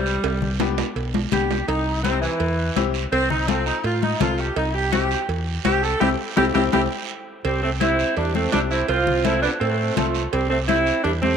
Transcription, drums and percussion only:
0.06 short guiro
0.24 cowbell, high timbale, long guiro
0.42 low conga
0.60 cowbell, high conga, low timbale, short guiro
0.78 low timbale, short guiro
0.96 cowbell, long guiro
1.14 high conga, low timbale
1.32 cowbell, high conga, low conga, short guiro
1.51 low timbale, short guiro
1.68 cowbell, long guiro
2.04 cowbell, high conga, short guiro
2.23 short guiro
2.40 cowbell, long guiro
2.76 cowbell, high conga, low timbale, short guiro
2.94 short guiro
3.12 cowbell, long guiro
3.30 low conga
3.48 cowbell, high conga, short guiro
3.66 short guiro
3.84 cowbell, long guiro
4.03 high conga
4.20 cowbell, high conga, low conga, low timbale, short guiro
4.38 short guiro
4.56 cowbell, long guiro
4.92 cowbell, high conga, short guiro
5.11 short guiro
5.29 cowbell, long guiro
5.65 cowbell, high conga, low timbale, short guiro
5.83 short guiro
6.01 high conga, high timbale, long guiro
6.37 high conga, high timbale
6.55 high conga, high timbale, long guiro
6.73 high conga, high timbale, long guiro
7.45 cowbell, long guiro
7.81 cowbell, high conga, short guiro
7.99 short guiro
8.17 cowbell, long guiro
8.35 high conga
8.52 cowbell, high conga, low timbale, short guiro
8.71 short guiro
8.88 cowbell, long guiro
9.07 low conga
9.25 cowbell, high conga, short guiro
9.43 short guiro
9.61 cowbell, long guiro
9.97 cowbell, high conga, low conga, low timbale, short guiro
10.14 short guiro
10.33 cowbell, long guiro
10.69 cowbell, high conga, short guiro
10.87 short guiro
11.04 cowbell, long guiro
11.23 high conga

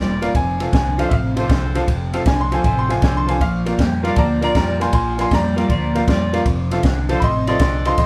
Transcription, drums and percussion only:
0.22 snare, ride
0.35 kick, ride
0.60 snare, ride
0.73 kick, snare, ride
0.99 snare, ride
1.11 kick, ride
1.37 snare, ride
1.49 kick, snare, ride
1.75 snare, ride
1.88 kick, ride
2.13 snare, ride
2.26 kick, snare, ride
2.52 snare, ride
2.64 kick, ride
2.90 snare, ride
3.02 kick, snare, ride
3.29 snare, ride
3.41 kick, snare, ride
3.66 snare, ride
3.79 kick, snare, ride
4.05 snare, ride
4.16 kick, snare, ride
4.42 snare, ride
4.55 kick, snare, ride
4.81 snare, ride
4.93 kick, ride
5.19 snare, ride
5.31 kick, snare, ride
5.58 snare, ride
5.70 kick, ride
5.95 snare, ride
6.08 kick, snare, ride
6.34 snare, ride
6.46 kick, ride
6.71 snare, ride
6.83 kick, snare, ride
7.09 snare, ride
7.22 kick, ride
7.47 snare, ride
7.59 kick, snare, ride
7.85 snare, ride
7.98 kick, snare, ride

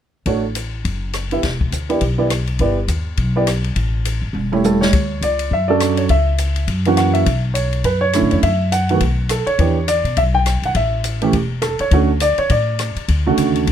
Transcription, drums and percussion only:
0.26 kick, ride
0.55 hi-hat pedal, ride
0.85 kick, ride
1.13 cross-stick, hi-hat pedal, ride
1.31 ride
1.43 kick, snare, ride
1.61 kick
1.72 hi-hat pedal, ride
1.90 ride
2.01 kick, ride
2.30 cross-stick, hi-hat pedal, ride
2.47 ride
2.59 kick, ride
2.88 hi-hat pedal, ride
3.17 kick, ride
3.47 cross-stick, hi-hat pedal, ride
3.64 ride
3.76 kick, ride
4.05 hi-hat pedal, ride
4.34 high tom
4.52 high tom
4.64 hi-hat pedal, high tom
4.82 snare
4.93 kick, ride
5.22 hi-hat pedal, ride
5.39 ride
5.51 kick
5.80 cross-stick, hi-hat pedal, ride
5.97 ride
6.09 kick, ride
6.38 hi-hat pedal, ride
6.56 ride
6.68 kick, ride
6.85 ride
6.97 cross-stick, hi-hat pedal, ride
7.15 ride
7.26 kick, ride
7.55 hi-hat pedal, ride
7.73 ride
7.84 kick, ride
8.13 cross-stick, hi-hat pedal, ride
8.31 ride
8.43 kick, ride
8.72 hi-hat pedal, ride
8.89 ride
9.00 kick, ride
9.29 cross-stick, hi-hat pedal, ride
9.47 ride
9.59 kick, ride
9.88 hi-hat pedal, ride
10.05 ride
10.17 kick, ride
10.46 cross-stick, hi-hat pedal, ride
10.63 ride
10.75 kick, ride
11.04 hi-hat pedal, ride
11.22 ride
11.33 kick, ride
11.62 cross-stick, hi-hat pedal, ride
11.79 ride
11.91 kick, ride
12.20 hi-hat pedal, ride
12.38 ride
12.50 kick, ride
12.79 cross-stick, hi-hat pedal, ride
12.96 ride
13.08 kick, ride
13.38 hi-hat pedal, ride
13.56 ride
13.67 kick, ride

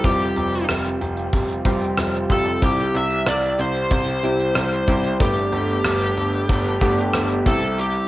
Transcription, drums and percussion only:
0.04 kick, closed hi-hat
0.21 closed hi-hat
0.36 closed hi-hat
0.53 closed hi-hat
0.69 cross-stick, closed hi-hat
0.85 closed hi-hat
1.01 closed hi-hat
1.17 closed hi-hat
1.33 kick, closed hi-hat
1.49 closed hi-hat
1.65 kick, closed hi-hat
1.82 closed hi-hat
1.97 cross-stick, closed hi-hat
2.14 closed hi-hat
2.30 kick, closed hi-hat
2.46 closed hi-hat
2.62 kick, closed hi-hat
2.78 closed hi-hat
2.94 closed hi-hat
3.11 closed hi-hat
3.26 cross-stick, closed hi-hat
3.43 closed hi-hat
3.59 closed hi-hat
3.75 closed hi-hat
3.91 kick, closed hi-hat
4.07 closed hi-hat
4.23 closed hi-hat
4.39 closed hi-hat
4.55 cross-stick, closed hi-hat
4.72 closed hi-hat
4.88 kick, closed hi-hat
5.04 closed hi-hat
5.20 kick, closed hi-hat
5.37 closed hi-hat
5.53 closed hi-hat
5.69 closed hi-hat
5.85 cross-stick, closed hi-hat
6.01 closed hi-hat
6.17 closed hi-hat
6.33 closed hi-hat
6.49 kick, closed hi-hat
6.66 closed hi-hat
6.81 kick, closed hi-hat
6.98 closed hi-hat
7.14 cross-stick, closed hi-hat
7.30 closed hi-hat
7.46 kick, closed hi-hat
7.62 closed hi-hat
7.78 closed hi-hat
7.94 closed hi-hat

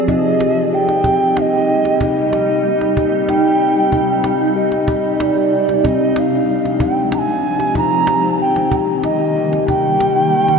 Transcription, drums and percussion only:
0.08 cajon bass
0.25 cajon slap
0.40 cajon slap
0.89 cajon slap
1.04 cajon bass
1.37 cajon slap
1.53 cajon slap
1.85 cajon slap
2.01 cajon bass
2.17 cajon slap
2.33 cajon slap
2.81 cajon slap
2.97 cajon bass
3.13 cajon slap
3.29 cajon slap
3.45 cajon slap
3.92 cajon bass
4.09 cajon slap
4.24 cajon slap
4.72 cajon slap
4.88 cajon bass
5.05 cajon slap
5.20 cajon slap
5.38 cajon slap
5.69 cajon slap
5.85 cajon bass
6.16 cajon slap
6.48 cajon slap
6.65 cajon slap
6.80 cajon bass
7.12 cajon slap
7.29 cajon slap
7.60 cajon slap
7.75 cajon bass
7.92 cajon slap
8.07 cajon slap
8.56 cajon slap
8.71 cajon bass
8.88 cajon slap
9.04 cajon slap
9.20 cajon slap
9.53 cajon slap
9.68 cajon bass
9.85 cajon slap
10.00 cajon slap
10.48 cajon slap

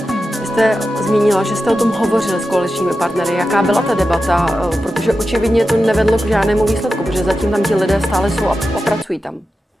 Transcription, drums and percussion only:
0.08 mid tom, shaker
0.22 shaker
0.33 shaker
0.46 shaker
0.58 shaker
0.72 shaker
0.81 shaker
0.96 shaker
1.06 shaker
1.20 shaker
1.31 shaker
1.44 shaker
1.55 shaker
1.69 mid tom, shaker
1.80 shaker
1.93 shaker
2.03 mid tom, shaker
2.18 shaker
2.28 shaker
2.42 shaker
2.52 shaker
2.67 shaker
2.76 shaker
2.91 shaker
3.01 shaker
3.16 shaker
3.25 shaker
3.40 shaker
3.50 shaker
3.64 mid tom, shaker
3.74 shaker
3.88 shaker
3.99 mid tom, high conga, shaker
4.13 cross-stick, shaker
4.22 shaker
4.38 high conga, shaker
4.48 cross-stick, mid tom, shaker
4.63 shaker
4.71 low conga, shaker
4.87 shaker
4.96 cross-stick, mid tom, high conga, shaker
5.10 shaker
5.21 shaker
5.35 cross-stick, shaker
5.44 mid tom, shaker
5.60 shaker
5.68 cross-stick, high conga, low conga, shaker
5.84 shaker
5.94 mid tom, high conga, shaker
6.08 cross-stick, shaker
6.18 shaker
6.32 high conga, shaker
6.42 cross-stick, mid tom, shaker
6.57 shaker
6.67 low conga, shaker
6.82 shaker
6.91 cross-stick, mid tom, shaker
7.06 shaker
7.16 shaker
7.30 cross-stick, shaker
7.40 mid tom, shaker
7.55 shaker
7.64 cross-stick, high conga, shaker
7.78 shaker
7.89 mid tom, high conga, shaker
8.04 cross-stick, shaker
8.14 shaker
8.28 high conga, shaker
8.38 cross-stick, mid tom, shaker
8.52 shaker
8.61 low conga, shaker
8.77 shaker
8.86 cross-stick, mid tom, high conga, shaker

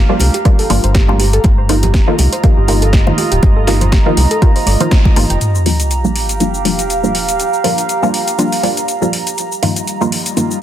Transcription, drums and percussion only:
0.20 open hi-hat, high conga
0.34 closed hi-hat
0.45 kick, closed hi-hat
0.59 open hi-hat
0.70 open hi-hat, high conga
0.84 closed hi-hat
0.95 kick, snare, closed hi-hat
1.09 high conga
1.20 open hi-hat
1.33 closed hi-hat
1.44 kick, closed hi-hat, high conga
1.69 open hi-hat
1.83 closed hi-hat, high conga, low conga
1.94 kick, snare, closed hi-hat
2.18 open hi-hat, high conga
2.33 closed hi-hat
2.44 kick, closed hi-hat
2.68 open hi-hat, high conga
2.82 closed hi-hat
2.93 kick, snare, closed hi-hat
3.07 high conga
3.18 open hi-hat
3.32 closed hi-hat
3.43 kick, closed hi-hat, high conga
3.67 snare, open hi-hat
3.81 closed hi-hat, high conga, low conga
3.92 kick, snare, closed hi-hat
4.17 open hi-hat, high conga
4.31 closed hi-hat
4.42 kick, closed hi-hat
4.56 open hi-hat
4.66 open hi-hat, high conga
4.80 closed hi-hat
4.91 kick, snare, closed hi-hat
5.05 kick, high conga
5.16 open hi-hat
5.30 closed hi-hat
5.41 closed hi-hat, shaker
5.55 shaker
5.66 open hi-hat
5.80 closed hi-hat, shaker
5.91 closed hi-hat, shaker
6.05 shaker
6.16 open hi-hat
6.29 closed hi-hat, shaker
6.40 closed hi-hat, shaker
6.54 shaker
6.65 open hi-hat
6.79 closed hi-hat, shaker
6.90 closed hi-hat, shaker
7.04 shaker
7.15 open hi-hat
7.29 closed hi-hat, shaker
7.40 closed hi-hat, shaker
7.54 shaker
7.64 open hi-hat
7.78 closed hi-hat, shaker
7.89 closed hi-hat, shaker
8.03 shaker
8.14 open hi-hat
8.28 closed hi-hat, shaker
8.39 closed hi-hat, shaker
8.52 open hi-hat, shaker
8.64 open hi-hat
8.77 closed hi-hat, shaker
8.88 closed hi-hat, shaker
9.02 shaker
9.13 open hi-hat
9.27 closed hi-hat, shaker
9.38 closed hi-hat, shaker
9.52 shaker
9.63 open hi-hat
9.76 closed hi-hat, shaker
9.87 closed hi-hat, shaker
10.01 shaker
10.12 open hi-hat
10.26 closed hi-hat, shaker
10.37 closed hi-hat, shaker
10.51 shaker

